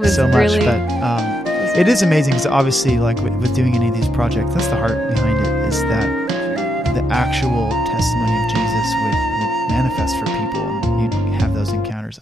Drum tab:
HH |xxxxxxxxxxxxxx|xxxxxxxxxxxxxx|xxxxxxxxxxxxxx|
SD |--o-oo--o-----|--o-----o-----|--o-o---o--o--|
BD |o---------o---|o---------o---|o---o-oo--o-o-|